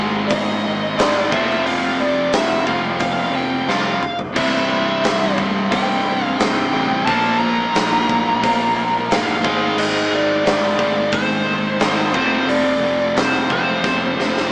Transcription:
Already playing: picked electric bass G#1, overdriven electric guitar G#2 D#3 G#3, distorted electric guitar G#2 D#3 G#3 C4 D#4 G#4
0.28 picked electric bass G#1, lead electric guitar D#5, kick, open hi-hat
0.64 picked electric bass G#1, overdriven electric guitar G#2 D#3 G#3
0.96 picked electric bass G#1, overdriven electric guitar G#2 D#3 G#3, lead electric guitar D5, open hi-hat
1.00 snare
1.30 picked electric bass F1, distorted electric guitar F2 C3 F3 A3 C4 F4, overdriven electric guitar F2 C3 F3, lead electric guitar E5, kick
1.50 snare
1.66 picked electric bass F1, lead electric guitar F5, open hi-hat
2.00 picked electric bass F1, lead electric guitar D5
2.32 picked electric bass F1, overdriven electric guitar F2 C3 F3, lead electric guitar E5, snare, open hi-hat
2.66 picked electric bass F1, distorted electric guitar C3 F3 A3 C4 F4, lead electric guitar F5, kick
2.70 distorted electric guitar F2
2.99 picked electric bass F1, lead electric guitar F5, kick, open hi-hat
3.33 picked electric bass F1, overdriven electric guitar F2 C3 F3, lead electric guitar G5
3.67 picked electric bass C2, overdriven electric guitar F2 C3 F3, lead electric guitar F5, snare
4.01 picked electric bass F1, mid tom
4.19 floor tom
4.33 picked electric bass C1, distorted electric guitar C2 G2 C3 G3 E4, overdriven electric guitar C2, kick, crash
4.37 overdriven electric guitar G2 C3, lead electric guitar E5
4.71 picked electric bass C1
5.04 picked electric bass C1, snare, open hi-hat
5.37 picked electric bass C1, overdriven electric guitar C2 G2 C3, kick
5.70 picked electric bass C1, distorted electric guitar C2 G2 C3 G3 E4, lead electric guitar G5, kick, open hi-hat
6.05 picked electric bass C1
6.24 lead electric guitar F5
6.38 picked electric bass C1, overdriven electric guitar C2 G2, lead electric guitar G5, snare, open hi-hat
6.42 overdriven electric guitar C3
6.71 picked electric bass A1, overdriven electric guitar C2 G2 C3
7.06 picked electric bass A#1, distorted electric guitar A#2 F3 A#3 D4 F4 A#4, overdriven electric guitar A#2 F3, lead electric guitar A5, kick, open hi-hat
7.11 overdriven electric guitar A#3
7.38 picked electric bass A#1, lead electric guitar A#5
7.74 picked electric bass A#1, snare, open hi-hat
8.08 picked electric bass A#1, overdriven electric guitar A#2 F3 A#3, kick
8.41 picked electric bass A#1, distorted electric guitar A#2 F3 A#3 D4 F4 A#4, kick, open hi-hat
8.76 picked electric bass A#1
9.09 picked electric bass G1, overdriven electric guitar A#2 F3 A#3, lead electric guitar F5, snare, open hi-hat
9.42 picked electric bass G#1, distorted electric guitar G#2 D#3 G#3 C4 D#4 G#4, overdriven electric guitar G#2 D#3, kick
9.46 overdriven electric guitar G#3
9.77 picked electric bass G#1, lead electric guitar D#5, crash
10.11 picked electric bass G#1
10.15 lead electric guitar D5
10.44 picked electric bass G#1, overdriven electric guitar G#2 D#3 G#3, snare, open hi-hat
10.77 picked electric bass G#1, distorted electric guitar G#2 D#3 G#3 C4 D#4 G#4, kick
11.12 picked electric bass G#1, lead electric guitar C5, kick, open hi-hat
11.44 picked electric bass G#1, overdriven electric guitar G#2 D#3 G#3
11.79 picked electric bass G#1, overdriven electric guitar G#2 D#3 G#3, snare, open hi-hat
12.12 picked electric bass F1, overdriven electric guitar F2 C3 F3, distorted electric guitar F2 C3 F3 A3 C4 F4, lead electric guitar C5, kick
12.47 picked electric bass F1, lead electric guitar D5, open hi-hat
12.80 picked electric bass F1
13.15 picked electric bass F1, overdriven electric guitar F2 C3 F3, lead electric guitar C5, snare, open hi-hat
13.49 picked electric bass F1, distorted electric guitar F2 C3 F3 A3 C4 F4, lead electric guitar C5, kick
13.84 picked electric bass F1, kick, snare
14.17 picked electric bass F1, overdriven electric guitar F2 C3 F3, snare
14.37 snare

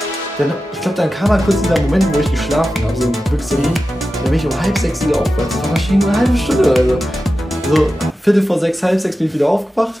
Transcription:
Already playing: analog synth pad B2 E3 G#3 E4 G#4, ambient pad E5, riser
0.01 analog polysynth E3 E4, synth pluck G#3, synth stab G#3 E4 G#4, open hi-hat
0.14 synth pluck B3, closed hi-hat
0.26 synth stab G#3 E4 G#4, swell
0.51 synth stab G#3 E4 G#4
0.76 synth stab G#3 E4 G#4
1.01 synth stab G#3 E4 G#4
1.26 analog polysynth E3 E4, synth pluck A3 A4, analog synth pad A4 C5 E5 C6, kick, closed hi-hat, mid tom, impact, shaker
1.38 analog synth bass A1, synth pluck C4 C5, snare, closed hi-hat
1.51 analog synth bass A1, synth pluck E4 E5, open hi-hat, shaker
1.63 analog synth bass B1, synth stab A3 E4 A4, synth pluck A4 A5, snare, closed hi-hat
1.76 synth pluck A3 A4, finger snap, kick, snare, closed hi-hat, shaker
1.89 analog synth bass A1, closed hi-hat
2.01 analog synth bass A1, analog polysynth E3 E4, synth pluck C4 C5, open hi-hat, mid tom, shaker
2.13 analog synth bass A1, synth pluck E4 E5, snare, closed hi-hat
2.26 synth pluck A4 A5, kick, closed hi-hat, shaker
2.39 analog synth bass A1, synth pluck A3 A4, closed hi-hat
2.50 analog synth bass A1, synth pluck C4 C5, open hi-hat, shaker
2.64 analog synth bass A1, synth pluck E4 E5, snare, closed hi-hat
2.76 synth pluck A3 A4, finger snap, kick, snare, closed hi-hat, mid tom, shaker
2.89 analog synth bass A1, synth pluck C4 C5, closed hi-hat
3.01 analog synth bass A1, synth pluck E4 E5, open hi-hat, shaker
3.13 analog synth bass A2, synth pluck A4 A5, snare, closed hi-hat
3.26 synth pluck B3 B4, analog synth pad B4 D5 F5 D6, kick, closed hi-hat, shaker
3.39 analog synth bass B1, closed hi-hat
3.51 analog synth bass B1, synth pluck D4 D5, open hi-hat, mid tom
3.64 analog synth bass C2, synth stab B2 F3 B3, synth pluck F4 F5, closed hi-hat
3.76 synth pluck B4 B5, finger snap, kick, snare, closed hi-hat, shaker
3.89 analog synth bass B1, synth pluck B3 B4, closed hi-hat
4.01 analog synth bass B1, synth pluck D4 D5, open hi-hat, shaker
4.14 analog synth bass B1, synth pluck F4 F5, snare, closed hi-hat
4.26 synth pluck B3 B4, kick, closed hi-hat, mid tom, shaker
4.39 analog synth bass B1, synth pluck D4 D5, closed hi-hat
4.51 analog synth bass B1, synth pluck F4 F5, open hi-hat
4.64 analog synth bass B1, synth pluck B4 B5, closed hi-hat
4.75 synth pluck B3 B4, finger snap, kick, snare, closed hi-hat, shaker
4.89 analog synth bass B1, closed hi-hat
5.01 analog synth bass B1, synth pluck D4 D5, open hi-hat, mid tom, shaker
5.14 analog synth bass F1, synth pluck F4 F5, closed hi-hat
5.25 analog polysynth F#3 F#4, synth pluck F#4 F#5, analog synth pad A4 F#5, kick, closed hi-hat, shaker
5.39 analog synth bass D2, synth pluck F#3 F#4, snare, closed hi-hat
5.51 analog synth bass D2, synth pluck A3 A4, open hi-hat, shaker
5.64 analog synth bass E2, synth stab D3 A3 D4, synth pluck D4 D5, snare, closed hi-hat
5.76 synth pluck F#3 F#4, finger snap, kick, snare, closed hi-hat, mid tom, shaker
5.89 analog synth bass D2, synth pluck A3 A4, closed hi-hat
6.01 analog synth bass D2, analog polysynth E3 E4, synth pluck D4 D5, open hi-hat, shaker
6.14 analog synth bass D2, synth pluck F#4 F#5, snare, closed hi-hat
6.26 synth pluck F#3 F#4, kick, closed hi-hat, shaker
6.39 analog synth bass D2, closed hi-hat
6.51 analog synth bass D2, synth pluck A3 A4, open hi-hat, mid tom, shaker
6.64 analog synth bass D2, synth pluck D4 D5, snare, closed hi-hat
6.76 synth pluck F#4 F#5, finger snap, kick, snare, closed hi-hat, shaker
6.89 analog synth bass D2, synth pluck F#3 F#4, closed hi-hat
7.01 analog synth bass D2, synth pluck A3 A4, open hi-hat, shaker
7.14 analog synth bass D1, synth pluck D4 D5, snare, closed hi-hat
7.26 synth pluck G#3 G#4, analog synth pad B4 E5 G#5 E6, kick, closed hi-hat, mid tom, shaker
7.39 analog synth bass E2, synth pluck B3 B4, closed hi-hat
7.51 analog synth bass E2, synth pluck E4 E5, open hi-hat
7.64 analog synth bass F2, synth stab E3 B3 E4, synth pluck G#4 G#5, closed hi-hat
7.76 synth pluck G#3 G#4, finger snap, kick, snare, closed hi-hat, shaker
7.89 analog synth bass E2, closed hi-hat
8.01 analog synth bass E2, synth pluck B3 B4, open hi-hat, mid tom, shaker

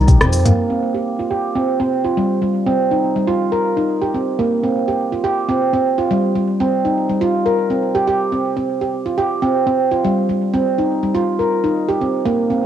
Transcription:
Already playing: detuned saw bass C2
0.08 handpan G4, kick, closed hi-hat, mid tom, cabasa
0.21 detuned saw bass F2, handpan C4, cross-stick, mid tom, cabasa
0.33 open hi-hat, cabasa
0.46 handpan A#3, closed hi-hat, mid tom, cabasa
0.70 handpan C4
0.95 handpan G4
1.19 handpan F4
1.31 handpan G4
1.56 handpan C4
1.80 handpan C4
2.05 handpan F4
2.17 handpan G3
2.42 handpan G3
2.67 handpan C4
2.91 handpan D#4
3.16 handpan G3
3.27 handpan F4
3.52 handpan A#4
3.77 handpan D#4
4.02 handpan G4
4.14 handpan C4
4.39 handpan A#3
4.63 handpan C4
4.88 handpan G4
5.12 handpan F4
5.24 handpan G4
5.49 handpan C4
5.73 handpan C4
5.98 handpan F4
6.11 handpan G3
6.35 handpan G3
6.60 handpan C4
6.85 handpan D#4
7.09 handpan G3
7.21 handpan F4
7.46 handpan A#4
7.70 handpan C4
7.95 handpan G4
8.07 handpan G4
8.32 handpan C4
8.57 handpan C4
8.81 handpan G4
9.06 handpan F4
9.18 handpan G4
9.42 handpan C4
9.67 handpan C4
9.91 handpan F4
10.04 handpan G3
10.29 handpan G3
10.54 handpan C4
10.78 handpan D#4
11.03 handpan G3
11.15 handpan F4
11.39 handpan A#4
11.64 handpan D#4
11.89 handpan G4
12.01 handpan C4
12.26 handpan A#3
12.50 handpan C4

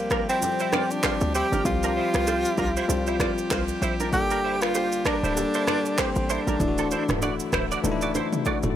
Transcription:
Already playing: 808-style bass C2, tine electric piano F3 G3 C4 G4, brass ensemble F3 G3 C4 G4, tenor saxophone A#3
0.10 clean electric guitar D4 A#4, finger snap, kick, cross-stick, shaker
0.29 808-style bass G1, tenor saxophone C4, clean electric guitar E4 C5, shaker
0.40 tine electric piano F3 G3 C4 G4, low conga, shaker
0.59 clean electric guitar E4 C5, shaker
0.72 clean electric guitar F4 D5, finger snap, cross-stick, low bongo, low conga, shaker
0.91 tenor saxophone D4, shaker
1.03 clean electric guitar F4 C5, finger snap, kick, cross-stick, clap, high bongo, shaker
1.21 808-style bass D2, shaker
1.35 clean electric guitar E4 C5, tenor saxophone G4, shaker
1.52 808-style bass G1, clean electric guitar D4 A#4, low bongo, shaker
1.64 808-style bass C2, tine electric piano F3 G3 C4 G4, tenor saxophone F4, kick, low conga, shaker
1.83 clean electric guitar D4 A#4, shaker
1.97 clean electric guitar E4 C5
2.14 808-style bass C2, finger snap, cross-stick, shaker
2.27 clean electric guitar F4 C5, high bongo, shaker
2.45 shaker
2.58 808-style bass C2, clean electric guitar D4 A#4, kick, shaker
2.77 clean electric guitar E4 C5, shaker
2.88 808-style bass C2, tine electric piano F3 G3 C4 F4, low conga, shaker
3.07 clean electric guitar E4 C5, shaker
3.20 clean electric guitar F4 D5, finger snap, kick, cross-stick, low bongo, low conga, shaker
3.38 shaker
3.50 808-style bass C2, clean electric guitar F4 C5, finger snap, kick, cross-stick, clap, high bongo, shaker
3.68 shaker
3.82 808-style bass A#1, clean electric guitar E4 C5, shaker
4.00 clean electric guitar D4 A#4, low bongo, shaker
4.12 808-style bass G1, brass ensemble D3 A#3 A4, tine electric piano G3 A#3 D4 A4, tenor saxophone G4, kick, low conga, shaker
4.31 clean electric guitar D4 A#4, shaker
4.44 clean electric guitar E4 C5
4.61 tenor saxophone F4, finger snap, cross-stick, shaker
4.75 clean electric guitar G4 C5, high bongo, shaker
4.92 shaker
5.05 tenor saxophone D4, clean electric guitar D4 A#4, finger snap, kick, cross-stick, shaker
5.23 808-style bass D1, clean electric guitar E4 C5, shaker
5.35 tine electric piano G3 A#3 D4 A4, low conga, shaker
5.54 clean electric guitar E4 C5, shaker
5.67 clean electric guitar F4 D5, finger snap, cross-stick, low bongo, low conga, shaker
5.85 shaker
5.98 tenor saxophone C4, clean electric guitar G4 C5, finger snap, kick, cross-stick, clap, high bongo, shaker
6.15 808-style bass A1, shaker
6.30 tenor saxophone D4, clean electric guitar E4 C5, shaker
6.47 808-style bass A1, clean electric guitar D4 A#4, low bongo, shaker
6.59 808-style bass D1, tine electric piano E3 A3 D4 E4, brass ensemble F#3 E4, kick, low conga, shaker
6.68 tine electric piano F#4
6.78 clean electric guitar C4 A4, shaker
6.91 clean electric guitar E4 C5, low bongo, shaker
7.09 808-style bass D1, finger snap, cross-stick, mid tom, low bongo, shaker
7.22 clean electric guitar F#4 D5, high bongo, shaker
7.40 shaker
7.53 808-style bass D1, clean electric guitar E4 C5, finger snap, kick, cross-stick, shaker
7.71 clean electric guitar F#4 D5, shaker
7.82 808-style bass D1, tine electric piano E3 A3 D4 D#4, high tom, low conga, shaker
7.91 tine electric piano E4
8.01 clean electric guitar F#4 D5, shaker
8.15 clean electric guitar E4 C5, low bongo, low conga, shaker
8.33 mid tom, shaker
8.45 tine electric piano D4 F#4, clean electric guitar F#4 D5, kick, high bongo, shaker
8.63 808-style bass D1, tine electric piano F#4 A4, mid tom, shaker

